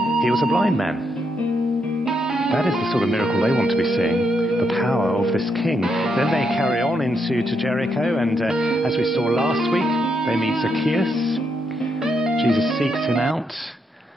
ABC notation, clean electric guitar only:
X:1
M:4/4
L:1/8
Q:"Swing" 1/4=90
K:Eb
V:1 name="Clean electric guitar" clef=bass
[E,B,] [E,B,] [E,C] [E,C] [E,B,] [E,B,] [E,C] [E,C] | [B,,F,] [B,,F,] [B,,G,] [B,,G,] [B,,F,] [B,,F,] [B,,G,] [B,,G,] | [B,,F,] [B,,F,] [B,,G,] [B,,G,] [B,,F,] [B,,F,] [B,,G,] [B,,G,] | [E,B,] [E,B,] [E,C] [E,C] [E,B,] [E,B,] [E,C] [E,C] |
[E,B,] [E,B,] [E,C] [E,C] [E,B,] [E,B,] [E,C] [E,C] |]